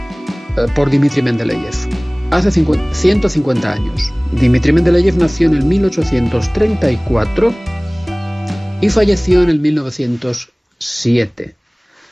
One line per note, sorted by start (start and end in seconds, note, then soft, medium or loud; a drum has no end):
0.00 1.43 B3 medium
0.00 1.45 D4 medium
0.00 5.98 D4 medium
0.00 0.64 E4 loud
0.00 1.48 F#4 loud
0.00 9.51 B4 medium
0.00 5.98 F#5 medium
0.00 2.69 D6 medium
0.10 snare soft
0.27 snare loud
0.27 ride medium
0.49 kick medium
0.67 1.10 D4 loud
0.67 kick medium
0.67 ride medium
0.92 snare soft
1.09 1.51 F#4 loud
1.09 ride medium
1.46 2.67 B3 medium
1.50 2.69 D4 medium
1.50 2.29 F#4 loud
1.50 ride medium
1.55 2.71 F#4 medium
1.73 2.55 B1 loud
1.91 snare loud
1.91 ride medium
2.32 ride medium
2.55 3.11 D2 medium
2.55 snare soft
2.69 4.72 B3 medium
2.73 4.74 D4 medium
2.73 3.15 D5 loud
2.73 9.27 E6 medium
2.73 kick loud
2.73 ride medium
2.77 4.76 F#4 medium
3.14 3.26 C#5 loud
3.14 kick medium
3.14 ride medium
3.37 ride soft
3.55 4.34 B4 medium
3.55 snare loud
3.55 ride medium
3.78 kick medium
3.96 4.20 F#1 medium
3.96 kick medium
3.96 ride medium
4.20 5.20 C#2 medium
4.37 5.56 F#4 medium
4.37 open hi-hat medium
4.76 5.36 B3 medium
4.76 5.37 D4 medium
4.76 ride medium
4.80 5.38 F#4 medium
5.19 5.56 A1 medium
5.19 snare loud
5.19 ride medium
5.40 5.96 B3 medium
5.40 5.97 D4 medium
5.44 5.98 F#4 loud
5.61 5.81 B1 medium
5.61 ride medium
6.01 7.21 E2 medium
6.01 8.03 E4 medium
6.01 6.44 A4 loud
6.01 9.51 F#5 medium
6.01 kick loud
6.01 ride medium
6.06 8.05 F#5 loud
6.26 snare medium
6.43 7.21 E3 medium
6.43 7.25 G4 loud
6.43 kick medium
6.43 ride medium
6.67 snare soft
6.84 snare loud
6.84 ride medium
7.06 kick medium
7.25 8.04 G3 loud
7.25 7.66 E4 medium
7.25 kick medium
7.25 ride medium
7.49 snare soft
7.66 8.03 E2 medium
7.66 7.77 G4 loud
7.66 ride medium
8.07 8.86 G2 medium
8.07 8.86 G3 loud
8.07 9.26 E4 medium
8.07 8.86 G4 medium
8.07 ride medium
8.12 9.28 F#5 medium
8.48 snare loud
8.48 ride medium
8.89 9.26 B1 loud
8.89 9.29 B3 loud
8.89 ride medium
9.14 snare soft
9.30 9.51 E4 medium
9.30 9.51 A4 loud
9.30 9.51 F#6 medium
9.30 kick loud
9.30 ride medium
9.35 9.51 F#5 loud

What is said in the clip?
eh, por Dmitri Mendeleev hace 150 años. Dmitri Mendeleev nació en el 1834 y falleció en el 1907.